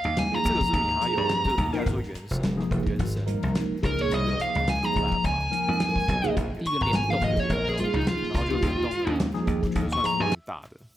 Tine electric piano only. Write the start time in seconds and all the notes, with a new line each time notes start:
0.32 F3 A#3 D#4 G#4
1.01 F3 A#3 D#4 G#4
1.73 F3 A#3 D#4 A#4
2.57 F3 A#3 D#4 G#4
3.26 F3 A#3 D#4 A#4
3.83 F3 A#3 D#4 G#4
4.83 F3 A#3 D#4 G#4
5.51 F3 A#3 D#4 A#4
6.23 F3 A#3 D#4 G#4
7.08 F3 A#3 D#4 G#4
7.78 F3 A#3 D#4 G#4
8.50 F3 A#3 D#4 G4
9.34 F3 A#3 D#4 G#4
10.03 F3 A#3 D#4 G#4